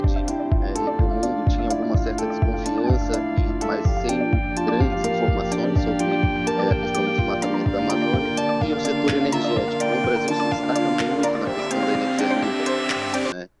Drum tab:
HH |-x-x-x-x|-x-x-x-x|-x-x-x-x|-x-x-x-x|
CP |--------|--------|--------|--------|
BD |o-o-o-o-|o-o-o-o-|o-o-o-o-|o-o-o-o-|

HH |-x-x-x-x|-x-x-x-x|-x-x-x-x|
CP |------x-|------x-|------x-|
BD |o-o-o-o-|o-o-o-o-|o-o-o-o-|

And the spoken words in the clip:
De, é, em que o mundo tinha alguma certa desconfiança, e mas sem grandes informações sobre é, a questão do desmatamento da Amazônia e o setor energético. Então, o Brasil se destaca muito na questão da energia limpa, hum. né?